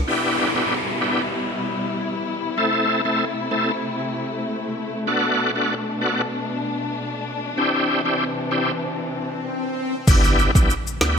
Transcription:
0.07 string section B2 G3 E4, tonewheel organ B3 D4 E4 G4, downlifter
0.55 tonewheel organ B3 D4 E4 G4
1.01 tonewheel organ B3 D4 E4 G4
2.57 string section C3 A3, tonewheel organ A3 C4 E4 A4
3.05 tonewheel organ A3 C4 E4 A4
3.51 tonewheel organ A3 C4 E4 A4
5.07 string section B2 D4, tonewheel organ B3 D4 F#4 A4, swell
5.55 tonewheel organ B3 D4 F#4 A4
6.01 tonewheel organ B3 D4 F#4 A4
7.57 string section C3 E3, tonewheel organ C4 D4 E4 G4
8.05 tonewheel organ C4 D4 E4 G4
8.51 tonewheel organ C4 D4 E4 G4
10.07 sub bass G1, tonewheel organ B3 D4 E4 G4, kick, crash, impact, maracas
10.24 maracas
10.39 maracas
10.55 sub bass B1, tonewheel organ B3 D4 E4 G4, kick, maracas
10.70 maracas
10.87 maracas
11.01 sub bass D2, tonewheel organ B3 D4 E4 G4, snare

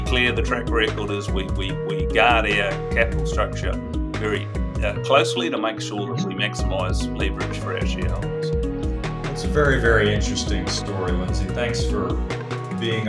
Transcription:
Already playing: harp F#4 G#4 A#4
0.06 808-style bass G#1, synth pluck G#2, harp D#5, kick, closed hi-hat
0.26 808-style bass A#1, synth pluck G#2, closed hi-hat
0.37 808-style bass G#1, kick
0.47 synth pluck B3, harp B4, closed hi-hat
0.67 808-style bass G#1, synth pluck D#4, kick, closed hi-hat
0.87 synth pluck G#2, harp D#5, snare, clap, closed hi-hat
0.98 cross-stick
1.08 synth pluck G#2, harp C#5, closed hi-hat
1.28 808-style bass G#1, synth pluck F#3, harp B4, kick, closed hi-hat
1.49 808-style bass D#1, synth pluck G#2, kick, closed hi-hat
1.56 closed hi-hat
1.62 closed hi-hat
1.69 synth pluck D#3, harp A#4, closed hi-hat
1.90 synth pluck D#3, closed hi-hat
2.00 808-style bass D#1, kick
2.10 synth pluck C#4, harp G#4, closed hi-hat
2.30 808-style bass D#1, synth pluck D#4, kick, closed hi-hat
2.51 synth pluck D#3, harp F#4, snare, clap, closed hi-hat
2.71 synth pluck D#3, harp A#4, snare, clap, closed hi-hat
2.91 808-style bass D#1, synth pluck F#3, harp A#4, kick, closed hi-hat
3.02 kick
3.12 synth pluck D#3, kick, closed hi-hat
3.19 808-style bass A#1, closed hi-hat
3.26 closed hi-hat
3.32 808-style bass G#1, synth pluck G#2, harp D#5, kick, closed hi-hat
3.52 synth pluck G#2, closed hi-hat
3.63 808-style bass G#1, kick
3.73 synth pluck B3, harp B4, closed hi-hat
3.84 808-style bass D#2
3.94 808-style bass G#1, synth pluck D#4, kick, closed hi-hat
4.14 synth pluck G#2, harp D#5, snare, clap, closed hi-hat
4.24 cross-stick
4.34 synth pluck G#2, harp C#5, closed hi-hat
4.55 808-style bass G#1, synth pluck F#3, harp B4, kick, closed hi-hat
4.75 808-style bass G#1, synth pluck G#2, kick, closed hi-hat
4.82 closed hi-hat
4.89 closed hi-hat
4.95 synth pluck B2, harp A#4
5.16 synth pluck B2
5.36 synth pluck B3, harp G#4
5.57 synth pluck D#4
5.77 synth pluck B2
5.98 synth pluck B2, harp F#4
6.18 synth pluck F#3, harp G#4
6.38 synth pluck B2, harp F#4
6.59 808-style bass G#1, synth pluck G#2, string section D#3 G#3 B3 F#4, harp D#5, kick, closed hi-hat
6.79 808-style bass A#1, synth pluck G#2, closed hi-hat
6.90 808-style bass G#1, kick
7.00 synth pluck B3, harp B4, closed hi-hat
7.20 808-style bass G#1, synth pluck D#4, kick, closed hi-hat
7.40 synth pluck G#2, harp D#5, snare, clap, closed hi-hat
7.51 cross-stick
7.61 synth pluck G#2, harp C#5, closed hi-hat
7.81 808-style bass G#1, synth pluck F#3, harp B4, kick, closed hi-hat
8.02 808-style bass D#1, synth pluck G#2, kick, closed hi-hat
8.09 closed hi-hat
8.15 closed hi-hat
8.22 synth pluck D#3, string section A#3 C#4, harp A#4, closed hi-hat
8.43 synth pluck D#3, closed hi-hat
8.53 808-style bass D#1, kick
8.63 synth pluck C#4, harp G#4, closed hi-hat
8.83 808-style bass D#1, synth pluck D#4, kick, closed hi-hat
9.04 synth pluck D#3, harp F#4, snare, clap, closed hi-hat
9.24 synth pluck D#3, harp A#4, snare, clap, closed hi-hat
9.44 808-style bass D#1, synth pluck F#3, harp A#4, kick, closed hi-hat
9.55 kick
9.65 synth pluck D#3, kick, closed hi-hat
9.72 808-style bass A#1, closed hi-hat
9.79 closed hi-hat
9.85 808-style bass G#1, synth pluck G#2, string section D#3 G#3 B3, harp D#5, kick, closed hi-hat
10.05 synth pluck G#2, closed hi-hat
10.16 808-style bass G#1, kick
10.26 synth pluck B3, harp B4, closed hi-hat
10.37 808-style bass D#2
10.47 808-style bass G#1, synth pluck D#4, kick, closed hi-hat
10.67 synth pluck G#2, harp D#5, snare, clap, closed hi-hat
10.77 cross-stick
10.88 synth pluck G#2, harp C#5, closed hi-hat
11.08 808-style bass G#1, synth pluck F#3, harp B4, kick, closed hi-hat
11.28 808-style bass B1, synth pluck G#2, kick, closed hi-hat
11.35 closed hi-hat
11.42 closed hi-hat
11.48 synth pluck B2, string section B3 A#4, harp A#4, closed hi-hat
11.59 808-style bass C#2
11.69 808-style bass B1, synth pluck B2, closed hi-hat
11.79 808-style bass B1, kick
11.90 synth pluck B3, harp G#4, closed hi-hat
12.00 808-style bass B2
12.10 808-style bass B1, synth pluck D#4, kick, open hi-hat
12.30 synth pluck B2, snare, clap, closed hi-hat
12.41 cross-stick
12.51 synth pluck B2, harp F#4, snare, clap, closed hi-hat
12.58 closed hi-hat
12.64 closed hi-hat
12.71 synth pluck F#3, harp G#4, closed hi-hat
12.78 closed hi-hat
12.85 closed hi-hat
12.91 synth pluck B2, harp F#4, open hi-hat

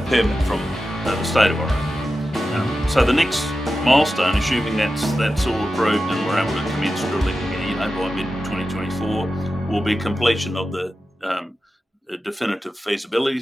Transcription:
Already playing: tonewheel organ F#4 A4 F#5
0.07 picked electric bass C2, overdriven electric guitar C3 G3 C4
0.24 kick
0.39 picked electric bass F#1, overdriven electric guitar F#2 C#3 F#3, kick, open hi-hat, cowbell
0.73 picked electric bass A1, overdriven electric guitar A2 E3 A3, cowbell
1.04 picked electric bass E1, overdriven electric guitar E2 B2 E3, tonewheel organ E4 B4 E5, snare, open hi-hat, cowbell
1.69 picked electric bass D2, overdriven electric guitar D3 A3 D4, tonewheel organ D3 A4, kick, open hi-hat, cowbell
2.02 picked electric bass D2, overdriven electric guitar D3 A3, snare
2.33 picked electric bass F#2, overdriven electric guitar F#3 C#4 F#4, snare, open hi-hat, cowbell
2.66 picked electric bass D2, overdriven electric guitar D3 A3 D4
2.83 kick
2.99 picked electric bass F#2, overdriven electric guitar F#3 C#4 F#4, kick, open hi-hat, cowbell
3.32 picked electric bass D2, overdriven electric guitar D3 A3 D4, cowbell
3.65 snare, open hi-hat, cowbell
4.00 picked electric bass F#2, overdriven electric guitar F#3 C#4 F#4
4.18 snare
4.33 picked electric bass D2, overdriven electric guitar D3 A3 D4, tonewheel organ D4 A4 D5, kick, open hi-hat, cowbell
4.69 snare
5.02 picked electric bass D2, overdriven electric guitar D3 A3, snare, open hi-hat, cowbell
5.38 picked electric bass F#2, overdriven electric guitar F#3 C#4 F#4, tonewheel organ C#4 F#4 C#5, kick
5.73 snare, cowbell
5.92 snare
6.08 picked electric bass A2, tonewheel organ D3 A4, overdriven electric guitar A3 E4 A4, snare, cowbell
6.28 snare
6.46 picked electric bass D2, overdriven electric guitar D3 A3 D4, snare, cowbell
6.66 snare
6.83 picked electric bass F#2, overdriven electric guitar F#3 C#4 F#4, snare
7.03 snare
7.20 picked electric bass F#1, overdriven electric guitar F#2 C#3 F#3 A3 C#4, tonewheel organ A3 C#4 F#4 C#5, kick, crash, cowbell

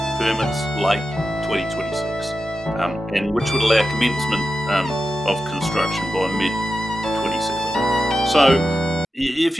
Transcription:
Already playing: grand piano C#2 E4 E5, violin A5
0.42 grand piano D2 A3 A4 D5, violin F#5
1.16 grand piano A1, violin E5
1.92 grand piano A4 D5
2.66 grand piano A1 A3 A4 C#5
3.41 grand piano D2, violin D6
3.80 violin B5
4.17 grand piano A3
4.88 grand piano F#4 D5, violin A5
5.62 grand piano A1, violin C#6
5.97 violin B5
6.33 grand piano A3
7.03 grand piano E4 C#5, violin A5
7.74 grand piano B1 A3 D4 B4, violin B5
8.11 violin G5
8.48 grand piano E2 G3 D4 B4, violin F#5

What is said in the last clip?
permits late 2026, um, and which would allow commencement um, of construction by mid 27. So, if